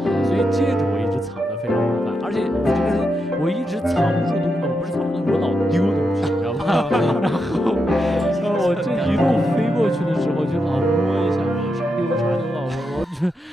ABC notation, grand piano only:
X:1
M:4/4
L:1/8
Q:"Swing 16ths" 1/4=92
K:Gdor
V:1 name="Grand piano"
[G,B,CFG]4 z [G,B,CFA]2 [G,B,CFA] | [F,CDEG]4 [E,F,CDG]3 [F,CDEG] | [G,B,CFG]4 z [G,B,CFA]2 [G,B,CFA] | [F,CDEG]4 [E,F,CDG]3 [F,CDEG] |
z8 |]